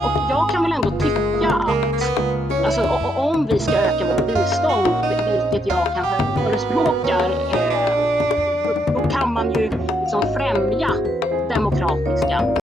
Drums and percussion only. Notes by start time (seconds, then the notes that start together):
0.15 high bongo, high conga
0.32 high bongo, high conga
0.49 high bongo, high conga
0.66 high conga
0.83 high bongo, low bongo, high conga
1.00 high bongo, high conga
1.16 high bongo, high conga
1.33 high conga
1.50 high bongo, high conga
1.83 high bongo, high conga
2.00 high conga
2.17 high bongo, low bongo, high conga
2.34 high conga
2.50 high bongo, high conga
2.67 high bongo, high conga
2.84 high bongo, high conga
3.01 high conga
3.17 high conga
3.34 low bongo, high conga
3.51 low bongo, high conga
3.67 low bongo, high conga
3.85 high bongo
4.01 high conga
4.18 high bongo, high conga
4.51 high bongo, high conga
4.68 high conga
4.85 high bongo, low bongo, high conga
5.02 high conga
5.18 high bongo, high conga
5.36 high bongo, high conga
5.52 high bongo, high conga
5.69 high bongo, high conga
5.85 high bongo, high conga
6.02 high conga
6.19 high bongo, low bongo, high conga
6.36 high bongo, high conga
6.53 high bongo, high conga
6.69 high conga
6.86 high bongo, high conga
7.20 high bongo, high conga
7.36 high conga
7.53 high bongo, low bongo, high conga
7.70 high conga
7.87 high bongo, high conga
8.03 high bongo, high conga
8.20 high bongo, high conga
8.31 high bongo
8.37 high conga
8.54 high conga
8.65 low bongo
8.71 high conga
8.76 low bongo
8.87 low bongo, high conga
8.99 low bongo
9.04 high conga
9.10 low bongo
9.21 high bongo, high conga
9.38 high conga
9.55 high bongo, high conga
9.72 low conga
9.89 high bongo
10.05 high conga
10.22 high bongo, low bongo, high conga
10.39 high conga
10.55 high bongo, high conga
10.72 high bongo, high conga
10.88 high bongo, high conga
11.05 high bongo, high conga
11.22 high bongo, high conga
11.39 high conga
11.55 high bongo, low bongo, high conga
11.72 high bongo, high conga
11.89 high bongo, high conga
12.06 high conga
12.22 high bongo, high conga
12.39 low conga
12.56 high bongo, high conga, low conga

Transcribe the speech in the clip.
Och jag kan väl ändå tycka att Alltså om vi ska öka vårt bistånd, vilket jag kanske förespråkar, eh, då, då, kan man ju liksom främja demokratiska